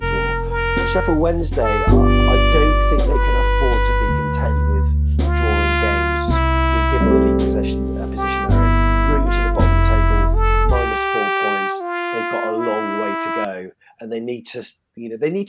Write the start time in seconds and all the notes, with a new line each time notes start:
Already playing: F1 F3 A#3 D4 F4 A#4
0.50 A#4
0.76 brush sweep, snare, hi-hat pedal
1.51 snare
1.62 A4
1.87 G1 F3 B3 D4 G4, brush sweep, snare
1.96 D5
2.98 brush sweep, snare, hi-hat pedal
3.06 B4
3.71 snare
4.08 D2, brush sweep
5.19 F4, brush sweep, snare, hi-hat pedal
6.28 C2 E4, brush sweep, snare
7.00 G3 A3
7.07 C4 G4
7.39 brush sweep, snare, hi-hat pedal
8.18 G4
8.49 G1 E4, brush sweep, snare
9.26 F4
9.55 E4
9.59 F1, brush sweep, snare, hi-hat pedal
10.35 A4
10.68 G4, kick, crash
11.81 F4
12.58 E4